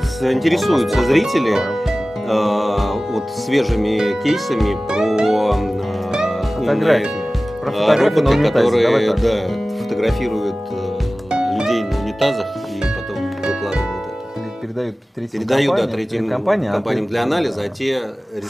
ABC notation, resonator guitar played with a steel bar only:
X:1
M:12/8
L:1/8
Q:3/8=66
K:E
V:1 name="Resonator guitar played with a steel bar"
B2 G B c B e4- e z | z B c2 e f2 z e3 c- | c2 B B4 z4 z | z f e2 e2 c2 c B3 |]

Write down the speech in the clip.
с- интересуются Возможно, зрители вот свежими кейсами про Фотографии. Про э, фотографии на роботы, унитазе. которые Давай так. да, фотографируют э, людей на унитазах и потом выкладывают это. Пере- Передают третьим Передают да, компаниям, третьим компаниям, а компаниям для анализа, а те решили-